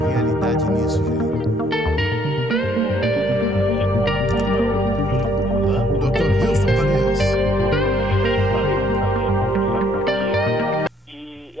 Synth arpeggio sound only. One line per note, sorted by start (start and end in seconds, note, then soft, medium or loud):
0.03 0.10 G2 medium
0.16 0.23 A#2 medium
0.29 0.36 A2 medium
0.42 0.53 G3 medium
0.55 0.59 D#3 loud
0.68 0.79 G3 medium
0.81 0.88 D#2 medium
0.94 1.02 G2 medium
1.07 1.15 A#2 medium
1.20 1.28 A#3 medium
1.33 1.38 A#2 medium
1.46 1.54 A2 medium
1.59 1.71 A#3 medium
1.72 1.80 A#3 medium
1.85 1.97 D#2 loud
1.98 2.06 G2 medium
2.11 2.19 A#2 medium
2.24 2.32 D3 medium
2.37 2.45 C3 medium
2.51 2.62 A#3 medium
2.63 2.68 G2 medium
2.76 2.88 A#3 medium
2.89 2.97 G2 medium
3.03 3.10 A#2 medium
3.16 3.23 D3 medium
3.29 3.36 C3 medium
3.42 3.53 A#3 medium
3.55 3.59 G2 medium
3.68 3.79 A#3 medium
3.81 3.88 G2 medium
3.94 4.02 A#2 medium
4.07 4.15 D3 medium
4.20 4.28 C3 medium
4.33 4.44 A#3 medium
4.46 4.51 G2 medium
4.59 4.71 A#3 medium
4.72 4.80 G2 medium
4.85 4.93 A#2 medium
4.98 5.06 D3 medium
5.12 5.19 C3 medium
5.25 5.36 A#3 medium
5.38 5.42 G2 medium
5.51 5.62 A#3 medium
5.64 5.71 G2 medium
5.77 5.84 A#2 medium
5.90 5.97 D3 medium
6.03 6.10 C3 medium
6.16 6.27 A#3 medium
6.29 6.33 G2 medium
6.42 6.53 A#3 medium
6.55 6.63 G2 medium
6.68 6.76 A#2 medium
6.81 6.89 D3 medium
6.94 7.02 C3 medium
7.07 7.18 A#3 medium
7.20 7.25 G2 medium
7.33 7.45 A#3 medium
7.46 7.54 G2 medium
7.59 7.67 A#2 medium
7.72 7.80 D3 medium
7.86 7.93 C3 medium
7.99 8.10 A#3 medium
8.11 8.16 G2 medium
8.24 8.36 A#3 medium
8.38 8.45 G2 medium
8.51 8.58 A#2 medium
8.64 8.71 D3 medium
8.77 8.84 C3 medium
8.90 9.01 A#3 medium
9.03 9.07 G2 medium
9.16 9.27 A#3 medium
9.29 9.36 G2 medium
9.42 9.49 A#2 medium
9.55 9.60 G3 medium
9.68 9.75 A#2 medium
9.81 9.89 G3 medium
9.94 9.99 G2 medium
10.07 10.15 C3 medium
10.20 10.28 C3 medium
10.33 10.41 G2 medium
10.46 10.54 A#2 medium
10.59 10.71 A#3 medium
10.72 10.84 G3 medium